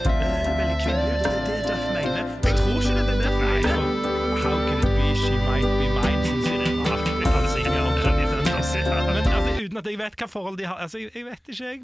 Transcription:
<<
  \new Staff \with { instrumentName = "String section" } { \time 6/8 \key d \minor \tempo 4. = 50 <f' c'' e'' a''>2. | <g' b' d'' b''>2.~ | <g' b' d'' b''>2. | <f' c'' d'' a''>2. | }
  \new Staff \with { instrumentName = "Lead electric guitar" } { \time 6/8 \key d \minor e''4 d''4. c''8 | b'4 g'8 a'4. | g'4. g'4 a'8~ | a'4. c''4 g'8 | }
  \new Staff \with { instrumentName = "Grand piano" } { \time 6/8 \key d \minor <c' d' f'>8 <c' d' f'>8 <c' d' f'>8 <c' d' f'>8 <c' d' f'>8 <c' d' f'>8 | <b d' g'>8 <b d' g'>8 <b d' g'>8 <b d' g'>8 <b d' g'>8 <b d' g'>8 | <b d' g'>8 <b d' g'>8 <b d' g'>8 <b d' g'>8 <b d' g'>8 <b d' g'>8 | <c' d' f'>8 <c' d' f'>8 <c' d' f'>8 <c' d' f'>8 <c' d' f'>8 <c' d' f'>8 | }
  \new Staff \with { instrumentName = "Steel-string acoustic guitar" } { \time 6/8 \key d \minor <d f c' d' a'>16 <c' d' a'>8 <c' d' a'>16 <f c' d' a'>8 <d f c' d' a'>16 <c' d' a'>8 <c' d' a'>16 <f c' d' a'>8 | <g, d g b d' g'>16 <g b d' g'>8 <g b d' g'>16 <g b d' g'>8 <g, d g b d' g'>16 <g b d' g'>8 <g b d' g'>16 <g b d' g'>8 | <g, d g b d' g'>16 <g b d' g'>8 <g b d' g'>16 <g b d' g'>8 <g, d g b d' g'>16 <g b d' g'>8 <g b d' g'>16 <g b d' g'>8 | <d f c' d' a'>4 <f c' d' a'>8 <d f c' d' a'>4 <c' d' a'>8 | }
  \new Staff \with { instrumentName = "Upright bass" } { \clef bass \time 6/8 \key d \minor d,4. a,,4. | g,,4. d,4. | g,,4. d,4. | d,4 d,2 | }
  \new DrumStaff \with { instrumentName = "Drums" } \drummode { \time 6/8 <hh bd>8 hh8 hh8 <hh ss>8 hh8 hh8 | <hh bd>8 hh8 hh8 <hh ss>8 hh8 hh8 | <hh bd>8 hh8 hh8 <hh sn>16 sn16 <hh sn>16 sn16 <hh sn>16 sn16 | <cymc hh bd>8 hh8 <hh bd>8 <hh sn>8 hh8 <hh bd>8 | }
>>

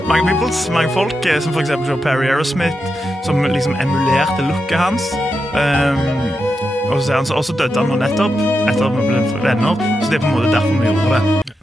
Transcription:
<<
  \new Staff \with { instrumentName = "Violin" } { \time 6/8 \key fis \major \tempo 4. = 95 ais''8 gis''8 fis''8 dis''8 gis''8 fis''8 | eis''4. r4. | fis''8 eis''8 fis''4. gis''8 | ais''4 fis''8 cis''4. |
\key gis \minor fis''8 e''8 fis''8 g''8 g''16 dis''16 g''8 | gis''4. r4. | b'16 ais'16 b'16 cis''16 dis''8 dis''4 b'8 | cis''4 b'8 e''8 fis''8 e''8 |
dis''8 dis''8 cis''8 dis''16 e''16 dis''16 e''16 dis''8 | }
  \new Staff \with { instrumentName = "Violin" } { \time 6/8 \key fis \major dis'8 fis'8 dis'8 b'8 gis'8 b'8 | eis'8 gis'8 eis'8 gis'8 eis'8 gis'8 | ais'8 ais'8 ais'8 b'8 b'8 b'8 | ais'8 ais'8 ais'8 ais'8 ais'8 ais'8 |
\key gis \minor ais'8 ais'8 ais'8 cis''8 cis''8 cis''8 | b'8 b'8 b'8 b'8 b'8 b'8 | b16 ais16 b16 cis'16 dis'8 dis'4 b8 | cis'4 b8 e'8 fis'8 e'8 |
dis'8 dis'8 cis'8 dis'16 e'16 dis'16 e'16 dis'8 | }
  \new Staff \with { instrumentName = "Viola" } { \time 6/8 \key fis \major fis'4. gis'4. | eis'2~ eis'16 r8. | ais'4. b'4. | cis''4. ais'4.~ |
\key gis \minor ais'4. ais'4. | b'2~ b'16 r8. | gis16 b16 gis16 b16 gis16 b16 gis16 b16 gis16 b16 gis16 b16 | gis16 ais16 gis16 ais16 gis16 ais16 gis16 ais16 gis16 ais16 gis16 ais16 |
dis'16 cis'16 dis'16 cis'16 dis'16 cis'16 dis'16 cis'16 dis'16 cis'16 dis'16 cis'16 | }
  \new Staff \with { instrumentName = "Cello" } { \clef bass \time 6/8 \key fis \major dis,4. b,4. | cis4. cis4. | fis,8 fis,8 fis,8 fis,8 fis,8 fis,8 | fis,8 fis,8 fis,8 fis,8 fis,8 fis,8 |
\key gis \minor cis,8 cis,8 cis,8 dis,8 dis,8 dis,8 | gis,8 gis,8 gis,8 gis,8 gis,8 gis,8 | gis,2.~ | gis,2. |
g,2. | }
>>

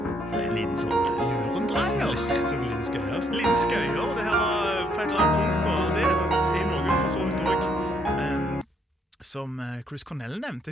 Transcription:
\new Staff \with { instrumentName = "Grand piano" } { \time 3/4 \key bes \minor \tempo 4 = 105 << { r8 <f' des'' f''>4 <bes' bes''>8 <aes' f'' aes''>4 | <f' des'' f''>4 <f' des'' f''>2 | <bes' f'' bes''>4. <f'' d''' f'''>4. | <ees'' bes'' ees'''>4. <des'' des'''>8 <bes' ges'' bes''>4 |
<c'' aes'' c'''>4 <bes' bes''>4 <aes' f'' aes''>4 | } \\ { bes,,16 f'16 aes16 f'16 des'16 f'16 ges'16 f'16 des'16 c'16 des'16 aes16 | des,16 f'16 bes16 f'16 des'16 f'16 ges'16 f'16 des'16 c'16 des'16 bes16 | bes,,16 f'16 aes16 f'16 aes'16 f'16 ges'16 f'16 aes'16 ges'16 aes'16 d'16 | <ees,, ees,>16 ees'16 ges16 ees'16 ges'16 ees'16 f'16 ees'16 ges'16 f'16 ges'16 des'16 |
c,16 ees'16 ges16 ees'16 ges'16 ees'16 f'16 ees'16 des,16 des'16 f16 des'16 | } >> }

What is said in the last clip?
han er en liten sånn lurendreier. Sånn liten skøyer. Liten skøyer, det her var på et eller annet punkt. Og det er jo noe for så vidt òg som eh, Chris Cornell nevnte.